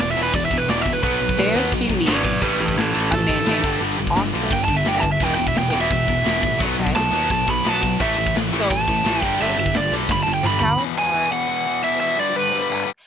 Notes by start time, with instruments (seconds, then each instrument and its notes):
Already playing: distorted electric guitar E2 B2 E3
0.00 picked electric bass E1, distorted electric guitar E2 B2, overdriven electric guitar D5
0.11 overdriven electric guitar E5
0.16 picked electric bass E1, distorted electric guitar E2 B2 E3
0.23 overdriven electric guitar B4
0.34 picked electric bass E1, distorted electric guitar E2 B2, overdriven electric guitar D5, kick, crash
0.45 overdriven electric guitar E5
0.51 picked electric bass E1, distorted electric guitar E2 B2 E3, kick
0.58 overdriven electric guitar B4
0.68 picked electric bass E1, distorted electric guitar E2 B2 E3, overdriven electric guitar D5, snare, crash
0.81 overdriven electric guitar E5
0.86 picked electric bass E1, distorted electric guitar E2 B2, kick
0.93 overdriven electric guitar B4
1.02 picked electric bass B1, distorted electric guitar B2 F#3 B3, overdriven electric guitar B4, kick, crash
1.20 picked electric bass B1, distorted electric guitar B2 F#3
1.29 kick
1.37 picked electric bass B1, distorted electric guitar B2 F#3, snare, crash
1.55 picked electric bass D#2, distorted electric guitar B2 F#3 B3
1.72 picked electric bass B1, distorted electric guitar B2 F#3, kick, crash
1.88 picked electric bass B1, distorted electric guitar B2 F#3 B3, kick
2.06 picked electric bass G#1, distorted electric guitar B2 F#3 B3, overdriven electric guitar B4 D5, snare, crash
2.24 distorted electric guitar B2 F#3, overdriven electric guitar B4 D5, kick
2.41 picked electric bass A1, distorted electric guitar A2 E3 A3, overdriven electric guitar G4 B4, kick, crash
2.60 picked electric bass A1, distorted electric guitar A2 E3, overdriven electric guitar G4 B4
2.68 kick
2.77 picked electric bass A1, distorted electric guitar A2 E3, overdriven electric guitar C#4 A4, snare, crash
2.94 picked electric bass A1, distorted electric guitar A2 E3 A3, overdriven electric guitar C#4 A4
3.11 picked electric bass A1, distorted electric guitar A2 E3, overdriven electric guitar A4, kick, crash
3.29 picked electric bass A1, distorted electric guitar A2 E3 A3, kick
3.45 picked electric bass A1, distorted electric guitar A2 E3 A3, snare, crash
3.50 distorted electric guitar A3
3.63 picked electric bass G1, distorted electric guitar G2 D3 G3, kick
3.81 picked electric bass G1, distorted electric guitar G2 D3 G3, crash
3.98 picked electric bass G1, distorted electric guitar G2 D3
4.07 kick
4.16 picked electric bass G1, distorted electric guitar G2 D3, snare, crash
4.33 picked electric bass B1, distorted electric guitar G2 D3 G3
4.51 picked electric bass G1, distorted electric guitar G2 D3 G3, overdriven electric guitar G5, kick, crash
4.65 distorted electric guitar G2 G3, overdriven electric guitar A5, kick
4.69 picked electric bass G1, distorted electric guitar D3
4.76 overdriven electric guitar E5
4.85 picked electric bass G1, distorted electric guitar G2 D3 G3, overdriven electric guitar G5, snare, crash
5.00 distorted electric guitar G2 D3, overdriven electric guitar A5, kick
5.12 overdriven electric guitar E5
5.20 picked electric bass E1, distorted electric guitar E2 B2 E3, overdriven electric guitar G5, kick, crash
5.35 distorted electric guitar E2 B2, overdriven electric guitar G5
5.40 picked electric bass E1
5.47 overdriven electric guitar E5, kick
5.55 picked electric bass E1, distorted electric guitar E2 B2, overdriven electric guitar G5, snare, crash
5.71 picked electric bass E1, distorted electric guitar E2 B2 E3, overdriven electric guitar G5
5.81 overdriven electric guitar E5
5.89 picked electric bass E1, distorted electric guitar E2 B2, overdriven electric guitar E5, kick, crash
6.06 picked electric bass E1, distorted electric guitar E2 B2 E3, kick
6.23 picked electric bass E1, distorted electric guitar E2 B2 E3, snare, crash
6.41 picked electric bass A1, distorted electric guitar E2 B2, kick
6.58 picked electric bass B1, distorted electric guitar B2 F#3 B3, kick, crash
6.76 picked electric bass B1, distorted electric guitar B2 F#3
6.87 kick
6.93 picked electric bass B1, distorted electric guitar B2 F#3, overdriven electric guitar A5, snare, crash
7.11 picked electric bass D#2, distorted electric guitar B2 F#3 B3
7.29 picked electric bass B1, distorted electric guitar B2 F#3, overdriven electric guitar A5, kick, crash
7.46 picked electric bass B1, distorted electric guitar B2 F#3 B3, overdriven electric guitar B5, kick
7.63 picked electric bass B1, distorted electric guitar B2 F#3 B3, snare, crash
7.69 overdriven electric guitar A5
7.81 distorted electric guitar B2 F#3, kick
7.99 picked electric bass A1, distorted electric guitar A2 E3 A3, overdriven electric guitar E5, kick, crash
8.17 picked electric bass A1, distorted electric guitar A2 E3
8.27 kick
8.35 picked electric bass A1, distorted electric guitar A2 E3, snare, crash
8.52 picked electric bass A1, distorted electric guitar A2 E3 A3
8.70 picked electric bass A1, distorted electric guitar A2 E3, overdriven electric guitar A5, kick, crash
8.87 picked electric bass A1, distorted electric guitar A2 E3 A3, kick
9.04 picked electric bass A1, distorted electric guitar A2 E3 A3, snare, crash
9.21 picked electric bass G1, distorted electric guitar G2 D3 G3, overdriven electric guitar G5, kick, crash
9.39 picked electric bass G1, distorted electric guitar G2 D3 G3, overdriven electric guitar E5, crash
9.56 picked electric bass G1, distorted electric guitar G2 D3, overdriven electric guitar E5
9.66 kick
9.74 picked electric bass G1, distorted electric guitar G2 D3, overdriven electric guitar D5, snare, crash
9.92 picked electric bass B1, distorted electric guitar G2 D3 G3
10.09 picked electric bass G1, distorted electric guitar G2 D3 G3, overdriven electric guitar B5, kick, snare
10.23 picked electric bass G1, distorted electric guitar G2 D3 G3, overdriven electric guitar A5
10.34 overdriven electric guitar G5
10.43 picked electric bass G1, distorted electric guitar G2 D3 G3, overdriven electric guitar B5, mid tom
10.59 distorted electric guitar G2 D3, overdriven electric guitar B5, floor tom
10.78 distorted electric guitar E2 B2 E3
10.95 distorted electric guitar E2 B2 E3, overdriven electric guitar G#5
11.13 distorted electric guitar E2 B2 E3
11.30 distorted electric guitar E2 B2 E3, overdriven electric guitar F#5
11.48 distorted electric guitar E2 B2 E3
11.66 distorted electric guitar E2 B2 E3
11.83 distorted electric guitar E2 B2 E3, overdriven electric guitar E5
12.00 distorted electric guitar E2 B2 E3, overdriven electric guitar E5
12.17 distorted electric guitar G2 D3 G3, overdriven electric guitar D5
12.35 distorted electric guitar G2 D3 G3, overdriven electric guitar B4
12.52 distorted electric guitar G2 D3 G3
12.68 distorted electric guitar G2 D3 G3
12.86 distorted electric guitar G2 D3 G3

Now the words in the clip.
Okay. There she meets a man named Arthur Edward Waite. Okay. So the Waite, the tarot cards, so let me just reel it back.